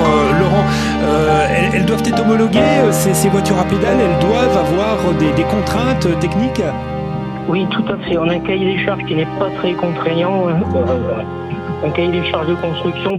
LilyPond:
<<
  \new Staff \with { instrumentName = "Felt piano" } { \time 6/8 \key c \minor \tempo 4. = 46 c'''4. g''4 f''8 | ees''4. d''4. | c''4. r4. | r2. |
r2. | }
  \new Staff \with { instrumentName = "Felt piano" } { \time 6/8 \key c \minor bes2. | ees,4. g4.~ | g2. | c,4. <ees' d''>4. |
f,4. <f' c''>4. | }
  \new Staff \with { instrumentName = "Violin section" } { \time 6/8 \key c \minor g'8 aes'8 g'8 bes'4. | c''8 bes'8 c''2 | g'2~ g'16 r8. | d''2. |
c''2. | }
  \new Staff \with { instrumentName = "Violin section" } { \time 6/8 \key c \minor <g' d''>2. | <g' c''>2.~ | <g' c''>2~ <g' c''>8. r16 | g'2. |
aes'2. | }
  \new Staff \with { instrumentName = "Viola section" } { \time 6/8 \key c \minor <bes d'>2. | <g ees'>2.~ | <g ees'>2~ <g ees'>8. r16 | ees'2. |
f'2. | }
  \new Staff \with { instrumentName = "Harp" } { \time 6/8 \key c \minor <d bes d'''>4. g4 g8 | ees'16 c''16 g8. c''16 g4 g8 | c8 g8. c''16 g16 c''8 c''16 g16 c''16 | c16 c'16 g16 ees'16 d''16 g'16 g''16 g'16 d''16 g16 c'16 g16 |
f,16 c16 aes16 f'16 c''16 aes'16 f''16 aes'16 c''16 aes16 c16 aes16 | }
  \new Staff \with { instrumentName = "Cello section" } { \clef bass \time 6/8 \key c \minor d,2. | ees,2.~ | ees,4. ees,8 c,8 d,8 | c2. |
f,2. | }
>>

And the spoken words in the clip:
euh, Laurent. Euh, elles, doivent être homologuées, ces, ces, voitures à pédales, elles doivent avoir des, des contraintes techniques? Oui, tout à fait. On a un cahier des charges qui n'est pas très contraignant, un cahier des charges de construction